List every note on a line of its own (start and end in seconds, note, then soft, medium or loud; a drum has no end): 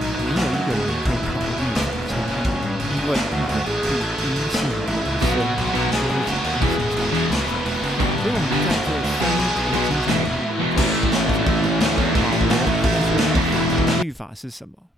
0.00 0.13 B1 medium
0.00 0.33 D#4 medium
0.00 0.39 D#5 medium
0.00 crash medium
0.18 0.30 B1 medium
0.18 crash medium
0.35 0.47 B1 medium
0.35 0.53 F#4 medium
0.35 0.54 F#5 medium
0.35 snare loud
0.35 crash medium
0.52 0.64 F#2 medium
0.52 0.70 F#4 medium
0.52 0.72 F#5 medium
0.52 crash medium
0.70 0.82 F#1 medium
0.70 0.88 G#4 medium
0.70 0.89 G#5 medium
0.70 crash medium
0.88 0.99 D#2 medium
0.88 1.05 F#4 medium
0.88 1.07 F#5 medium
0.88 crash medium
1.05 1.17 E1 medium
1.05 1.55 E4 medium
1.05 1.59 E5 medium
1.05 kick loud
1.05 crash medium
1.22 1.34 E1 medium
1.22 crash medium
1.41 1.52 E1 medium
1.41 crash medium
1.58 1.69 E1 medium
1.58 1.75 C#4 medium
1.58 1.75 C#5 medium
1.58 crash medium
1.75 1.87 C#2 medium
1.75 2.08 B3 medium
1.75 2.10 B4 medium
1.75 snare loud
1.75 crash medium
1.93 2.04 E1 medium
1.93 crash medium
2.10 2.21 E1 medium
2.10 2.26 C#4 medium
2.10 2.26 C#5 medium
2.10 crash medium
2.27 2.39 F#1 medium
2.27 3.10 C#4 medium
2.27 3.15 C#5 medium
2.27 crash medium
2.44 2.56 G1 medium
2.44 kick loud
2.44 crash medium
2.62 2.74 G2 medium
2.62 crash medium
2.80 2.91 G1 medium
2.80 crash medium
2.97 3.09 G1 medium
2.97 crash medium
3.14 3.26 G1 loud
3.14 3.31 D4 medium
3.14 3.33 D5 medium
3.14 snare loud
3.14 crash medium
3.32 3.43 D2 medium
3.32 3.47 F#4 medium
3.32 3.47 F#5 medium
3.32 crash medium
3.48 3.60 D2 medium
3.48 3.65 F#4 medium
3.48 3.66 F#5 medium
3.48 crash medium
3.66 3.77 A1 medium
3.66 3.98 G#4 medium
3.66 4.00 G#5 medium
3.66 crash medium
3.83 3.95 A1 medium
3.83 crash medium
4.01 4.12 A1 medium
4.01 4.84 A4 medium
4.01 4.90 A5 loud
4.01 crash medium
4.18 4.30 A1 medium
4.18 crash medium
4.36 4.47 A1 medium
4.36 crash medium
4.53 4.64 F#1 medium
4.53 snare loud
4.53 crash medium
4.70 4.82 A1 medium
4.70 crash medium
4.87 4.99 A1 medium
4.87 5.05 E4 medium
4.87 5.06 E5 medium
4.87 crash medium
5.05 5.16 C#2 medium
5.05 5.23 E4 medium
5.05 5.24 E5 medium
5.05 crash medium
5.22 5.34 B1 medium
5.22 5.73 B2 medium
5.22 5.74 F#3 medium
5.22 5.74 B3 loud
5.22 5.89 F#4 medium
5.22 5.92 F#5 medium
5.22 kick loud
5.22 crash medium
5.40 5.51 B2 medium
5.40 crash medium
5.58 5.69 B1 loud
5.58 crash medium
5.74 5.86 B1 medium
5.74 6.25 B2 medium
5.74 6.26 F#3 medium
5.74 6.28 B3 medium
5.74 crash medium
5.92 6.04 B1 medium
5.92 6.09 G#4 medium
5.92 6.10 G#5 medium
5.92 snare loud
5.92 crash medium
6.10 6.21 F#2 medium
6.10 6.26 G#4 medium
6.10 6.28 G#5 medium
6.10 crash medium
6.27 6.38 F#1 medium
6.27 6.60 B2 medium
6.27 6.61 F#3 medium
6.27 9.21 B3 medium
6.27 6.43 F#4 medium
6.27 6.45 F#5 medium
6.27 crash medium
6.44 6.55 D#2 medium
6.44 6.61 F#4 medium
6.44 6.62 F#5 medium
6.44 crash medium
6.60 6.73 E1 loud
6.60 7.12 E2 medium
6.60 7.12 B2 medium
6.60 7.11 E3 medium
6.60 7.27 G#4 medium
6.60 7.33 G#5 medium
6.60 kick loud
6.60 crash medium
6.79 6.90 E1 medium
6.79 crash medium
6.96 7.07 E1 loud
6.96 crash medium
7.13 7.24 E1 medium
7.13 7.63 E2 medium
7.13 7.64 B2 medium
7.13 7.64 E3 medium
7.13 crash medium
7.30 7.41 C#2 loud
7.30 7.47 B4 medium
7.30 7.47 B5 medium
7.30 snare loud
7.30 crash medium
7.47 7.58 E1 medium
7.47 7.65 B4 medium
7.47 7.64 B5 loud
7.47 crash medium
7.64 7.76 E1 medium
7.64 7.98 E2 medium
7.64 7.99 B2 medium
7.64 8.00 E3 medium
7.64 7.82 B3 medium
7.64 7.81 B4 loud
7.64 crash medium
7.82 7.94 F#1 medium
7.82 7.99 B3 medium
7.82 8.01 B4 medium
7.82 crash medium
7.99 8.11 G1 loud
7.99 8.50 G2 medium
7.99 8.51 D3 medium
7.99 8.50 G3 loud
7.99 8.66 D4 medium
7.99 8.70 D5 medium
7.99 kick loud
7.99 crash medium
8.16 8.28 G2 medium
8.16 crash medium
8.33 8.45 G1 loud
8.33 crash medium
8.51 8.63 G1 medium
8.51 9.02 G2 medium
8.51 9.03 D3 medium
8.51 9.02 G3 medium
8.51 crash medium
8.68 8.80 G1 loud
8.68 8.85 F#4 medium
8.68 8.85 F#5 medium
8.68 snare loud
8.68 crash medium
8.86 8.98 D2 medium
8.86 9.19 F#4 medium
8.86 9.18 F#5 medium
8.86 crash medium
9.03 9.15 D2 medium
9.03 9.20 G2 medium
9.03 9.19 D3 medium
9.03 9.21 G3 medium
9.03 crash medium
9.20 9.32 B1 medium
9.20 9.71 B2 medium
9.20 9.72 F#3 medium
9.20 9.72 B3 loud
9.20 9.86 G#4 medium
9.20 9.92 G#5 medium
9.20 crash loud
9.39 9.50 B1 loud
9.39 crash medium
9.56 9.67 B1 medium
9.56 crash medium
9.73 9.84 B1 loud
9.73 10.07 B2 medium
9.73 10.07 F#3 medium
9.73 10.08 B3 medium
9.73 crash medium
9.91 10.02 B1 medium
9.91 10.07 F#4 medium
9.91 10.07 F#5 medium
9.91 crash medium
10.07 10.19 E1 loud
10.07 10.58 E2 medium
10.07 10.59 B2 medium
10.07 10.58 E3 loud
10.07 10.56 E4 medium
10.07 10.56 E5 medium
10.07 snare loud
10.07 crash medium
10.25 10.37 E1 medium
10.25 crash medium
10.59 10.77 E2 medium
10.59 10.76 B2 medium
10.59 10.76 E3 medium
10.76 10.93 A1 loud
10.76 11.31 A2 medium
10.76 11.30 E3 medium
10.76 11.29 A3 loud
10.76 10.93 C#4 medium
10.76 10.94 C#5 medium
10.76 kick loud
10.76 crash loud
10.76 crash medium
10.94 11.10 A1 medium
10.94 11.10 E4 medium
10.94 11.11 E5 medium
10.94 crash medium
11.03 kick loud
11.11 11.28 A1 loud
11.11 11.23 C#4 medium
11.11 11.23 C#5 medium
11.11 snare loud
11.11 crash medium
11.24 11.28 C#5 medium
11.28 11.45 A1 loud
11.28 11.80 A2 medium
11.28 11.81 E3 medium
11.28 11.79 A3 medium
11.28 11.45 D4 medium
11.28 11.47 D5 medium
11.28 kick loud
11.28 crash medium
11.46 11.62 A1 loud
11.46 11.63 E4 medium
11.46 11.64 E5 medium
11.46 kick loud
11.46 crash medium
11.63 11.79 A1 loud
11.63 11.80 C#4 medium
11.63 11.80 C#5 medium
11.63 crash medium
11.80 11.96 D2 loud
11.80 12.14 A2 medium
11.80 12.16 E3 medium
11.80 12.15 A3 medium
11.80 12.05 C#4 medium
11.80 12.07 C#5 medium
11.80 snare loud
11.80 crash medium
11.98 12.14 E2 medium
11.98 12.14 A2 medium
11.98 12.16 E3 medium
11.98 12.14 A3 loud
11.98 kick loud
11.98 crash medium
12.07 12.39 D4 medium
12.07 12.42 D5 medium
12.15 12.31 A1 loud
12.15 12.65 A2 medium
12.15 12.67 E3 loud
12.15 12.65 A3 loud
12.15 kick loud
12.15 crash loud
12.32 12.48 A1 medium
12.32 crash medium
12.41 12.50 E4 medium
12.41 12.50 E5 loud
12.41 kick medium
12.49 12.65 A1 loud
12.49 12.67 F#4 medium
12.49 12.67 F#5 loud
12.49 snare loud
12.49 crash loud
12.66 12.82 A1 loud
12.66 13.17 A2 medium
12.66 13.20 E3 medium
12.66 13.17 A3 loud
12.66 12.83 E4 medium
12.66 12.84 E5 loud
12.66 kick medium
12.66 crash medium
12.84 13.00 A1 loud
12.84 13.17 E4 medium
12.84 13.16 E5 medium
12.84 kick loud
12.84 crash loud
13.00 13.16 A1 loud
13.00 crash medium
13.17 13.33 D#2 loud
13.17 13.35 A2 medium
13.17 13.37 E3 medium
13.17 snare loud
13.17 crash loud
13.21 13.36 A3 medium
13.35 13.51 E1 medium
13.35 13.87 E2 loud
13.35 13.87 B2 loud
13.35 13.89 E3 loud
13.35 kick loud
13.35 crash medium
13.52 13.68 E1 loud
13.52 14.03 E4 medium
13.52 14.03 E5 loud
13.52 crash loud
13.69 13.85 E1 loud
13.69 crash medium
13.78 kick loud
13.87 14.03 E1 loud
13.87 14.03 E2 medium
13.87 14.03 B2 medium
13.87 14.03 E3 medium
13.87 snare loud
13.87 crash medium